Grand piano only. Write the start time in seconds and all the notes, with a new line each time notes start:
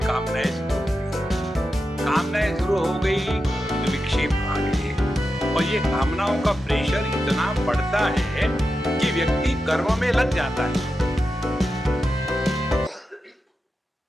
0.02 A2
0.27 C4 E4 A4 C5
0.69 C4 E4 A4 D5
1.12 C4 E4 A4 B4
1.55 C4 E4 A4 D5
1.73 D3
1.98 B3 D4 G4 B4
2.41 B3 D4 G4 D5
2.59 D3
2.84 A3 D4 F#4 A4
3.27 A3 D4 F#4 A4
3.45 B2
3.69 A3 B3 D4 F#4 A4
4.12 A3 B3 D4 F#4 B4
4.30 G2
4.55 G#3 B3 D4 F4 G4
4.98 G#3 B3 D4 F4 G4
5.16 C3
5.41 B3 C4 D4 E4 G4
5.84 B3 C4 D4 E4 G4
6.02 E3
6.27 B3 C4 D4 E4 G#4
6.70 B3 C4 D4 E4 G#4
6.88 C3
7.13 B3 C4 D4 G4 A4
7.56 B3 C4 D4 G4 B4
7.99 B3 C4 D4 G4 B4
8.42 B3 C4 D4 G4 A4
8.60 D3
8.85 C4 D4 E4 F#4 A4
9.27 C4 D4 E4 F#4 C5
9.71 C4 D4 E4 F#4 A4
10.13 C4 D4 E4 F#4 C5
10.32 B2
10.56 B3 D4 F#4 A4 B4
10.99 B3 D4 F#4 A4 B4
11.42 B3 D4 F#4 A4 B4
11.85 B3 D4 F#4 A4 B4
12.03 C3
12.28 C4 E4 G4 B4 C5
12.71 C4 E4 G4 B4 D5